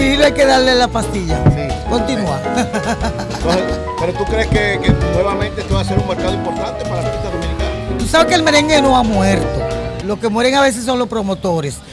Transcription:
Already playing: F1 G#4 C#5 D#5
0.14 A3 C#4 E4 G#4 C#5, ride
0.25 F#1 E4 B4, ride
0.43 C#4 E4 A4
0.55 hi-hat pedal, ride
0.82 B1
1.01 A3 C#4 D#4 G#4, snare
1.12 snare, hi-hat pedal
1.29 E2 G#3 B3 D#4 F#4 B4 D#5 F#5, kick, crash
1.41 E2
1.58 E5
1.69 D#2 F#5, snare, hi-hat pedal, ride
1.86 G#3 B3 D#4 F#4 G#5, muted upright bass stroke, kick
1.98 E2 G#4 B4 E5, ride
2.15 D#5
2.26 F#2 D#5, hi-hat pedal, ride
2.44 G#3 B3 D#4 G#4 B4 F5, ride
2.55 F2, ride
2.72 G#4 C#5, muted upright bass stroke
2.83 D#2, hi-hat pedal, ride
3.01 F4 G#4 D5, kick, ride
3.12 A#1
3.29 snare
3.40 D2 G#3 B3 D4 F4, hi-hat pedal, ride
3.57 F#4 A#4 D#5, ride
3.68 D#2, ride
3.87 B5
3.98 A#1 A#5, hi-hat pedal, ride
4.15 C#5 G#5, ride
4.26 C#2 A#3 C#4 D#4 F#4, ride
4.44 snare
4.48 E5
4.55 A#1 A#4 C#5 F#5, hi-hat pedal, ride
4.73 A3 C#4 D4 F#4
4.84 B1 F#4 A4 C#5, ride
5.01 F#4 A4 D5, kick, crash
5.12 C#2, hi-hat pedal
5.30 G#3 C4 D4 G4, ride
5.41 F2, ride
5.59 snare
5.70 G2, hi-hat pedal, ride
5.88 B4 C#5 F#5, ride
5.99 A2, ride
6.08 snare
6.17 G#3 B3 C#4 E4 E5, snare
6.27 G#2 F#5, hi-hat pedal, ride
6.45 G#5, muted upright bass stroke, ride
6.56 C#2 G#4 C#5 E5, ride
6.75 D#5
6.84 B1 D#5, hi-hat pedal, ride
6.94 snare
7.02 G#4 C#5 E5, snare, ride
7.13 A#1, ride
7.31 E4 G#4 C#5
7.42 C#2, hi-hat pedal, ride
7.59 F#4 G4 D#5, kick, crash
7.71 A1
7.88 G3 B3 C#4 F#4, kick
7.99 F#1, hi-hat pedal, ride
8.16 A#3 B3 C#4 D#4 F#4 B4 D#5, muted upright bass stroke
8.28 G#1, ride
8.38 snare
8.45 B5, snare
8.56 A#1 A#5, hi-hat pedal, ride
8.73 A#3 B3 C#4 F#4 B4 C#5 G#5, ride
8.85 F#1, ride
9.02 snare
9.13 G#1 A#4 B4 F#5, hi-hat pedal, ride
9.31 G3 A#3 D4 E4, ride
9.42 C2 G4 A#4 D5, ride
9.60 G4 A#4 E5
9.70 A#1, hi-hat pedal, ride

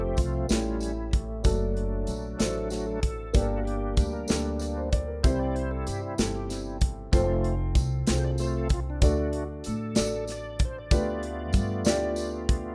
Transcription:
Already playing: F1 F3 A3 C4 F4 A4
0.01 G4
0.17 C2 F4, kick, closed hi-hat, tambourine
0.48 A1 A2 G3 A3 A#3 C#4 E4 G4, snare, closed hi-hat, tambourine
0.56 C#4
0.80 E4, closed hi-hat, tambourine
1.11 A3, kick, closed hi-hat
1.44 F#1 F#3 A3 D4 F#4 A4, kick, closed hi-hat, tambourine
1.77 closed hi-hat
2.07 A#1, closed hi-hat, tambourine
2.38 A1 A3 D4 E4 A4 C5, snare, closed hi-hat, tambourine
2.46 F#4
2.70 F#3 A3 D4 F#4, snare, closed hi-hat, tambourine
2.87 A4
3.02 A4, kick, closed hi-hat
3.33 G1 G2 G3 A#3 D4 G4 A4, kick, closed hi-hat, tambourine
3.42 A#4
3.58 F#4
3.65 G4, closed hi-hat
3.97 D2 G4, kick, closed hi-hat, tambourine
4.13 A#4
4.28 D2 A#3 D4 G4 A4, snare, closed hi-hat, tambourine
4.59 G3 A#3 D4, closed hi-hat, tambourine
4.77 C5
4.92 D5, kick, closed hi-hat
5.08 A#4
5.23 C2 C3 G3 C4 E4 G4 C5, kick, closed hi-hat, tambourine
5.39 D5
5.55 C5, closed hi-hat
5.71 A4
5.87 G2 G4, closed hi-hat, tambourine
6.01 E4
6.18 G1 C4 E4 G4 A4, snare, closed hi-hat, tambourine
6.36 G4
6.49 G3 C4 E4, snare, closed hi-hat, tambourine
6.81 kick, closed hi-hat
7.12 F1 A3 C4 F4 A4 C5, kick, closed hi-hat, tambourine
7.44 closed hi-hat
7.75 C2, kick, closed hi-hat, tambourine
8.07 C2 C4 F4 G#4 C5, snare, closed hi-hat, tambourine
8.15 A4
8.24 D5
8.38 A3 C4 F4 C5, closed hi-hat, tambourine
8.57 A4
8.69 kick, closed hi-hat
8.73 F4
8.90 D4
9.02 D2 D3 A3 D4 F#4 A4 D5, kick, closed hi-hat, tambourine
9.19 F#4
9.33 closed hi-hat
9.64 A2 A4, closed hi-hat, tambourine
9.95 A1 D4 F#4 A4 D5, snare, closed hi-hat, tambourine
10.27 snare, closed hi-hat, tambourine
10.32 D5
10.59 kick, closed hi-hat
10.65 C5
10.78 D5
10.91 D2 D3 A3 B3 D4 F4 G4 B4, kick, closed hi-hat, tambourine
11.23 closed hi-hat
11.53 G2, kick, closed hi-hat, tambourine
11.85 D2 D4 F4 G4 D5, snare, closed hi-hat, tambourine
12.16 closed hi-hat, tambourine
12.49 kick, closed hi-hat

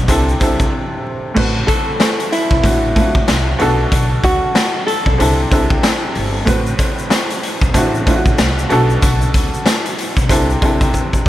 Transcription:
Already playing: B2 B3 D4 F#4 A4
0.08 C2 C3 C4 D4 E4 A4, kick, closed hi-hat, shaker
0.29 shaker
0.40 C2 C3 C4 D4 E4 A4, kick, closed hi-hat, shaker
0.60 kick, shaker
1.34 A1 A2 A3 C4 F#4 B4, kick, crash
1.67 A4, kick, closed hi-hat
2.00 snare, closed hi-hat
2.20 closed hi-hat
2.32 E4, closed hi-hat
2.51 C2, kick
2.63 A1 A2 A3 C4 D4 E4 F#4, kick, closed hi-hat
2.95 A2 A3 C4 D4 E4 F4, kick, closed hi-hat
3.05 F#4
3.15 A1, kick
3.28 C2, snare, closed hi-hat
3.59 B1 B2 B3 D4 F#4 A4, closed hi-hat
3.92 B1, kick, closed hi-hat
4.23 D2 F#4, kick, closed hi-hat
4.55 snare, closed hi-hat
4.86 A4, closed hi-hat
5.06 B1, kick
5.18 C2 C3 C4 D4 E4 A4, closed hi-hat
5.51 C2 C3 C4 D4 E4 A4, kick, closed hi-hat
5.70 kick
5.83 snare, closed hi-hat
6.15 G1, open hi-hat
6.45 A1 A2 A3 C4 F#4 B4, kick, closed hi-hat, shaker
6.66 shaker
6.79 kick, closed hi-hat, shaker
6.98 shaker
7.10 snare, closed hi-hat, shaker
7.30 closed hi-hat, shaker
7.43 closed hi-hat
7.61 C2, kick, shaker
7.74 A1 A2 A3 C4 D4 E4 F#4, kick, closed hi-hat, shaker
7.95 shaker
8.06 A2 A3 C4 D4 E4 F4, kick, closed hi-hat
8.15 F#4
8.26 A1, kick, shaker
8.38 C2, snare, closed hi-hat, shaker
8.59 shaker
8.69 B1 B2 B3 D4 F#4 A4, closed hi-hat
8.90 shaker
9.02 B1, kick, closed hi-hat, shaker
9.22 shaker
9.34 D2, kick, closed hi-hat, shaker
9.54 shaker
9.66 snare, closed hi-hat, shaker
9.86 closed hi-hat, shaker
9.99 closed hi-hat
10.17 B1, kick, shaker
10.29 C2 C3 C4 D4 E4 A4, kick, closed hi-hat, shaker
10.50 shaker
10.61 C2 C3 C4 D4 E4 A4, kick, closed hi-hat
10.81 kick, closed hi-hat, shaker
10.94 kick, shaker
11.13 kick, shaker

